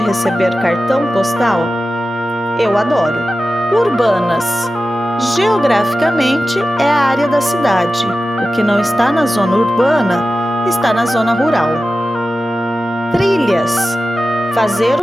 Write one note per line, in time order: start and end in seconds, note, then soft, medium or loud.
0.00 14.99 A#2 medium
0.00 14.99 A#3 medium
0.05 0.13 C5 medium
0.05 0.09 F5 medium
0.13 0.25 D5 loud
0.25 0.35 G5 medium
0.25 0.29 A5 medium
0.35 0.58 F5 loud
0.58 0.62 G5 medium
0.62 0.70 F5 medium
0.70 0.92 D#5 medium
0.92 1.02 D#5 medium
0.92 0.96 F5 medium
1.02 1.37 D5 medium
1.37 2.65 A#4 medium
2.65 2.73 D#5 medium
2.73 3.05 D5 medium
3.05 3.28 F5 loud
3.28 3.39 F5 medium
3.28 3.32 G5 medium
3.39 3.73 D#5 medium
3.73 3.78 D5 medium
3.78 3.87 C5 medium
3.87 3.94 D5 loud
3.94 3.98 F5 medium
3.98 4.06 D5 medium
4.06 4.40 C5 loud
4.40 4.64 A#4 loud
4.64 4.75 A#4 medium
4.64 4.67 C5 medium
4.75 5.36 G#4 medium
5.36 5.42 D5 medium
5.42 5.59 C5 medium
5.59 5.93 D5 loud
5.93 6.06 F5 loud
6.06 6.10 G5 loud
6.10 6.61 F5 loud
6.61 6.77 D5 loud
6.77 7.24 A#4 loud
7.24 7.28 D5 medium
7.28 7.46 C5 medium
7.46 8.09 D5 loud
8.09 8.38 D5 medium
8.09 8.13 F5 medium
8.38 8.45 G5 medium
8.45 8.79 F5 loud
8.79 9.12 D#5 medium
9.12 9.46 D5 medium
9.46 9.80 C5 loud
9.80 10.14 A#4 medium
10.14 10.82 G#4 medium
10.82 10.88 D5 medium
10.88 10.96 D#5 medium
10.96 11.08 D5 medium
11.08 11.16 G5 medium
11.16 11.38 F5 loud
11.38 11.48 F5 medium
11.38 11.42 G5 medium
11.48 11.74 D#5 loud
11.74 11.83 D5 medium
11.83 12.15 C5 medium
12.15 13.50 A#4 medium
13.50 13.77 D5 loud
13.77 13.84 G5 medium
13.84 14.17 F5 loud
14.17 14.51 D#5 loud
14.51 14.59 D5 medium
14.59 14.66 C5 medium
14.66 14.72 D5 loud
14.72 14.77 F5 medium
14.77 14.83 D5 medium
14.83 14.99 C5 medium